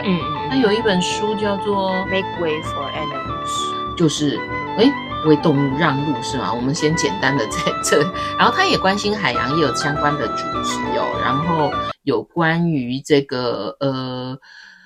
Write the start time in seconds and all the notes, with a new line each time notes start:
Already playing: G1 G2 A3 D4 G4
0.05 C5 C6, bodhran
0.19 D5 D6, bodhran
0.35 A4 A5, bodhran
0.43 bodhran
0.50 A3 D4 G4 G5, bodhran
0.66 B4 B5, bodhran
0.79 D1 D2 A4 A5, bodhran
1.11 A3 D4 E4, bodhran
1.27 bodhran
1.41 bodhran
1.59 bodhran
1.65 bodhran
1.73 A3 D4 E4, bodhran
1.88 B4 B5, bodhran
2.03 A1 A2 B4 B5, bodhran
2.19 A4 A5
2.34 A3 C4 E4 B4 B5, bodhran
2.49 C5 C6, bodhran
2.62 D5 D6, bodhran
2.80 C5 C6, bodhran
2.87 bodhran
2.93 A3 C5, bodhran
2.97 C4 E4 C6
3.11 E5 E6, bodhran
3.24 D1 D2 D5, bodhran
3.29 D6
3.42 bodhran
3.55 A3 D4 F#4, bodhran
3.73 bodhran
3.86 bodhran
4.03 bodhran
4.11 bodhran
4.17 A3 D4 F#4, bodhran
4.33 B4 B5, bodhran
4.46 G1 G2 B4 B5, bodhran
4.61 A4
4.67 A5
4.77 B3 D4 G4 B4, bodhran
4.82 B5
4.94 C5 C6, bodhran
5.06 D5, bodhran
5.11 D6
5.23 A4, bodhran
5.27 A5
5.32 bodhran
5.38 B3 D4 G4 G5, bodhran
5.55 B4 B5, bodhran
5.68 A1 A2 A4 A5, bodhran
5.86 B4
5.90 A4
5.99 C4 E4 A4, bodhran
6.03 G4
6.07 A4
6.15 bodhran
6.29 bodhran
6.46 bodhran
6.53 bodhran
6.59 C4 E4 A4, bodhran
6.76 B4 B5, bodhran
6.90 D1 D2 B4 B5, bodhran
7.07 A4 A5
7.20 D4 F#4 A4 B4 B5, bodhran
7.37 C5 C6, bodhran
7.51 D5 D6, bodhran
7.68 E5 E6, bodhran
7.81 D4 F#4 A4 E5, bodhran
7.85 E6
7.98 D5 D6, bodhran
8.12 G1 G2 D5 D6, bodhran
8.30 bodhran
8.43 D4 G4 B4, bodhran
8.60 bodhran
8.73 bodhran
8.90 bodhran
8.97 bodhran
9.04 D4 G4 B4, bodhran
9.20 bodhran
9.33 E1 E2 E5 E6, bodhran
9.50 D5 D6, bodhran
9.63 E4 F#4 G4 E5 E6, bodhran
9.81 G5 G6, bodhran
9.93 B1 E5 E6, bodhran
10.09 D5 D6, bodhran
10.17 bodhran
10.21 E4 F#4 G4 E5 E6, bodhran
10.26 E5
10.52 B1 B2 D5 D6, bodhran
10.68 B4 B5, bodhran
10.83 D4 F#4 A4 B4 A5, bodhran
10.98 B4 B5, bodhran
11.12 F#2 D5 E5 D6, bodhran
11.28 D5 D6, bodhran
11.32 D5, bodhran
11.42 D4 F#4 B4 B5, bodhran
11.59 F#5 F#6
11.70 A1 A2 D5 E5 D6, bodhran
11.75 D5